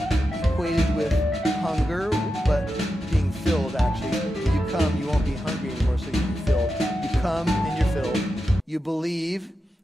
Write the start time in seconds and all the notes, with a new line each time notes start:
0.00 A3 C#4 E4 G5
0.11 C#2 A2 E3 A3 C#4 E4, kick, snare, hi-hat pedal
0.32 A3 C#4 E4 E5, muted upright bass stroke, snare
0.42 E2 E3 A3 C#4 E4 C5, kick, snare
0.64 A3 C#4 E4 E5, muted upright bass stroke, snare
0.72 snare
0.78 C#2 A2 E3 A3 C#4 E4, kick, snare, hi-hat pedal
0.98 A3 C#4 E4 C#5, snare
1.05 snare
1.10 D2 D3 A3 D4 F#4 D5, kick, snare
1.32 A3 D4 F#4 E5, muted upright bass stroke, snare
1.43 A2 D3 A3 D4 F#5, snare, hi-hat pedal
1.48 F#4
1.66 B2 D4 F#4, snare
1.70 A3, snare
1.78 B2 D3 A3 D4 F#4, kick, snare
2.00 A3 D4 F#4, muted upright bass stroke, snare
2.12 A2 D3 A3 D4 F#4 A5, snare, hi-hat pedal
2.34 A3 D4 F#4 F#5, muted upright bass stroke, snare
2.46 A1 A2 E3 A3 C#4 E4 C#5, kick, snare
2.67 A3 C#4 E4 A4, muted upright bass stroke, snare
2.73 snare
2.78 E2 A2 E3 A3 C#4 E4, snare, hi-hat pedal
3.01 F#2 A3 C#4 E4, snare
3.07 snare
3.13 F#2 E3 A3 C#4 E4, kick, snare
3.35 A3 C#4 E4, muted upright bass stroke, snare
3.46 E2 A2 E3 A3 C#4 E4, snare, hi-hat pedal
3.67 A3 C#4 E4, muted upright bass stroke, snare
3.79 A1 A2 E3 A3 C#4 E4 A5, kick, snare
3.90 G5
4.01 A3 C#4 E4 E5, muted upright bass stroke, snare
4.07 snare
4.12 E2 A2 E3 A3 C#4 E4 C5, snare, hi-hat pedal
4.24 A4
4.34 F#2 A3 C#4 E4 G4, snare
4.40 snare
4.45 F#2 E3 A3 C#4 E4, kick, snare
4.57 A4
4.67 A3 C#4 E4, muted upright bass stroke, snare
4.79 E2 A2 E3 A3 C#4 E4, snare, hi-hat pedal
5.01 A3 C#4 E4, muted upright bass stroke, snare
5.07 snare
5.13 E1 E2 B2 E3 G#3 D4 E4, kick, snare
5.25 snare
5.34 E3 G#3 D4 E4, muted upright bass stroke, snare
5.46 B1 E2 B2 E3 G#3 D4 E4, snare, hi-hat pedal
5.67 D2 E3 G#3 D4 E4, snare
5.75 snare
5.79 C#2 E3 G#3 D4 E4, kick, snare
6.01 E3 G#3 D4 E4, muted upright bass stroke, snare
6.14 B1 E2 B2 E3 G#3 D4 E4, snare, hi-hat pedal
6.35 E3 G#3 D4 E4, muted upright bass stroke, snare
6.47 D2 D3 A3 D4 F#4 D5, kick, snare
6.58 snare
6.68 D4 F#4 E5, snare
6.73 A3, snare
6.80 A2 D3 A3 D4 F#4 F#5, snare, hi-hat pedal
7.02 B2 A3 D4 F#4, snare
7.08 snare
7.13 B2 D3 A3 D4 F#4, kick, snare
7.35 A3 D4 F#4, muted upright bass stroke, snare
7.47 G#1 D3 A3 D4 F#4 A5, snare, hi-hat pedal
7.68 D4 F#4 F#5, muted upright bass stroke, snare
7.72 A3, snare
7.81 A1 A2 E3 A3 C#4 E4 C#5, kick, snare
8.03 A3 C#4 E4 A4, muted upright bass stroke, snare
8.14 E2 A2 E3 A3 C#4 E4, snare, hi-hat pedal
8.36 F#2 A3 C#4 E4, snare
8.42 snare
8.48 F#2 E3 A3 C#4 E4, kick, snare